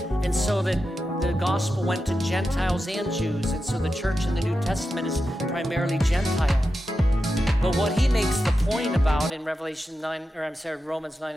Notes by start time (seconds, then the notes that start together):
0.10 G#1 C4 F#4 G#4
0.23 closed hi-hat, high conga
0.34 F#3 C4 D#4 G#4, tambourine
0.48 G#2, closed hi-hat
0.59 C4 F#4 G#4
0.73 G#1, closed hi-hat, high conga
0.83 C#4 E4 B4, tambourine
0.97 E3 B3 C#4 G#4, closed hi-hat, tambourine
1.08 E3 B3 C#4 G#4
1.22 C#2, closed hi-hat
1.33 F#2, tambourine, high conga, low conga
1.46 E3 B3 C#4 E4 G#4, closed hi-hat, tambourine, low conga
1.57 G#2, tambourine
1.70 low conga
1.82 E3 B3 C#4 G#4, muted clean electric guitar stroke, tambourine, high conga
1.96 closed hi-hat, tambourine
2.07 F#2 A3 E4 G#4
2.20 E4, closed hi-hat, high conga
2.31 F#3 A3 E4 G#4, tambourine
2.45 F#1 C#4, closed hi-hat
2.56 A3 E4 B4
2.69 F#2, closed hi-hat, high conga
2.81 tambourine
2.94 F#3 A3 E4 G#4, closed hi-hat
3.05 E3 A3 C#4 G#4, muted fingered electric bass stroke
3.19 A2, closed hi-hat
3.30 tambourine, high conga
3.43 E1 E3 A3 C#4 G#4, closed hi-hat, tambourine
3.55 tambourine
3.68 A2 B3, low conga
3.79 E2 E3 A3 B3 C#4 G#4, muted clean electric guitar stroke, tambourine, high conga
3.93 closed hi-hat, tambourine
4.03 G#1 G#3 C4 F#4
4.17 closed hi-hat, high conga
4.28 F#3 C4 D#4 G#4, tambourine
4.42 G#2 A#3, closed hi-hat, tambourine
4.53 G#3 C4 F#4
4.66 G#1, closed hi-hat, high conga
4.77 B3 C#4 E4, tambourine
4.91 E3 B3 C#4 G#4, closed hi-hat, tambourine
5.02 E3 B3 C#4 G#4
5.15 C#2, closed hi-hat
5.27 G#5, tambourine, high conga, low conga
5.40 E3 B3 C#4 F#4 G#4, closed hi-hat, tambourine, low conga
5.51 E5, tambourine
5.64 closed hi-hat, low conga
5.76 C#3 E3 B3 C#4 G#4 E5, muted clean electric guitar stroke, tambourine, high conga
5.89 closed hi-hat, tambourine
6.00 F#2 A3 E4 F#4 G#4, kick, crash, tambourine
6.14 E4, closed hi-hat, high conga
6.25 F#3 A3 E4 F#4 G#4, open hi-hat, tambourine
6.38 F#1 F#4, kick, closed hi-hat, tambourine
6.49 kick, clap
6.63 F#2, muted clean electric guitar stroke, closed hi-hat, high conga
6.74 muted clean electric guitar stroke, open hi-hat, tambourine
6.87 F#3 A3 E4 G#4, closed hi-hat, tambourine
6.99 E3 A3 C#4 E4 G#4, muted fingered electric bass stroke, kick, tambourine
7.12 A2, closed hi-hat
7.23 E3 A3 C#4 G#4, open hi-hat, tambourine, high conga
7.37 E1 A3 C#4 E4 G#4, closed hi-hat, tambourine
7.48 kick, clap
7.61 A2 E3 A3 C#4 B4, low conga
7.72 E2 E3 A3 C#4 F#4, open hi-hat, tambourine, high conga
7.86 closed hi-hat, tambourine
7.97 G#1 C4 D#4 F#4 G#4, kick
8.11 closed hi-hat, high conga
8.21 F#3 C4 D#4 G#4, open hi-hat, tambourine
8.35 G#2, closed hi-hat, tambourine
8.46 kick, clap, tambourine
8.60 G#1, muted clean electric guitar stroke, closed hi-hat, high conga
8.71 B3 C#4 E4 G#4, open hi-hat, tambourine
8.84 E3 B3 C#4 G#4, closed hi-hat, tambourine
8.96 E3 B3 C#4 G#4, kick
9.09 C#2, clap, closed hi-hat
9.20 E3 B3 C#4 G#4, open hi-hat, tambourine, high conga